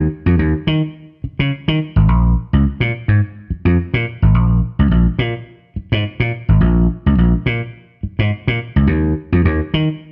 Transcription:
0.26 slap bass F2
0.39 slap bass D#2
0.67 slap bass D#3
1.24 muted slap bass stroke
1.39 slap bass C#3
1.68 slap bass D#3
1.96 slap bass G#1
2.09 slap bass A#1
2.53 slap bass C#2
2.65 muted slap bass stroke
2.80 slap bass A#2
3.08 slap bass G#2
3.50 muted slap bass stroke
3.65 slap bass F2
3.94 slap bass A#2
4.22 slap bass G#1
4.35 slap bass A#1
4.79 slap bass C#2
4.91 slap bass A#1
5.19 slap bass A#2
5.76 muted slap bass stroke
5.92 slap bass G#2
6.20 slap bass A#2
6.49 slap bass G#1
6.61 slap bass A#1
7.06 slap bass C#2
7.18 slap bass A#1
7.46 slap bass A#2
8.03 muted slap bass stroke
8.19 slap bass G#2
8.48 slap bass A#2
8.76 slap bass C#2
8.87 slap bass D#2
9.32 slap bass F2
9.45 slap bass D#2
9.74 slap bass D#3

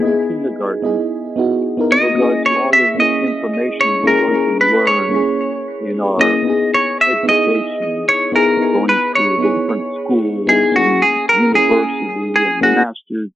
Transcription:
Already playing: fm electric piano D#4 E4 G#4 D#5, clean electric guitar E4
0.00 fm electric piano B3 D#5
0.05 fm electric piano E4 G#4
0.82 fm electric piano B3 E4 G#4 D#5
1.36 fm electric piano B3 D#4 E4 F#4
1.77 fm electric piano B3 D#4 E4 A#4
1.92 clean electric guitar D#5
2.15 fm electric piano A#3 C#4
2.19 fm electric piano E4 G#4
2.46 clean electric guitar C#5
2.73 clean electric guitar E5
2.95 fm electric piano A#3 C#4
2.99 fm electric piano E4 G#4, clean electric guitar D#5
3.81 clean electric guitar C#5
4.04 fm electric piano A#3 C#4 E4 G#4, clean electric guitar A#4
4.28 fm electric piano A#3 C#4
4.33 fm electric piano E4 G#4
4.61 clean electric guitar B4
4.87 clean electric guitar C#5
5.09 fm electric piano A#3 C#4
5.14 fm electric piano E4 G#4
6.18 fm electric piano A#3 C#4 E4 G#4, clean electric guitar D#5
6.43 fm electric piano B3 D#4
6.47 fm electric piano E4 G#4
6.75 clean electric guitar C#5
7.01 clean electric guitar E5
7.23 fm electric piano B3 D#4
7.28 fm electric piano E4 G#4, clean electric guitar D#5
8.09 clean electric guitar C#5
8.32 fm electric piano B3 D#4 E4 G#4, clean electric guitar A#4
8.57 fm electric piano B3 D#4
8.62 fm electric piano E4 G#4
8.89 clean electric guitar B4
9.15 clean electric guitar C#5
9.38 fm electric piano B3 D#4
9.43 fm electric piano E4 G#4
10.47 fm electric piano B3 D#4 E4 G#4, clean electric guitar G#4
10.72 fm electric piano A#3 C#4, clean electric guitar F#4
10.76 fm electric piano E4 G#4
11.02 clean electric guitar G#4
11.29 clean electric guitar A#4
11.52 fm electric piano A#3 C#4, clean electric guitar G#4
11.57 fm electric piano E4 G#4
12.36 clean electric guitar G#4
12.61 fm electric piano A#3 C#4 E4 G#4, clean electric guitar F#4

